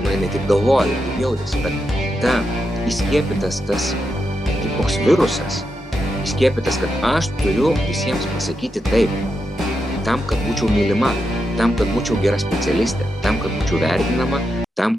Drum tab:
HH |o---o---o---o---|o---o---o---o---|o---o---o---o---|o---o---o---o---|
SD |----o--o----o---|----o-------o---|----o-------o---|----oo-o----o---|
BD |o-------o-o-----|o-------o-o-----|o-------o-o-----|o-------o-o-----|

HH |o---o---o---o---|
SD |----oo------o---|
BD |o-------o-o-----|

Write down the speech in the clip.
nu, jinai taip galvoja ir taip jautėsi, bet ta įskiepytas tas kaip koks virusas, įskiepytas, kad aš turiu visiems pasakyti taip, tam, kad būčiau mylima, tam, kad būčiau gera specialistė, tam, kad būčiau vertinama, tam,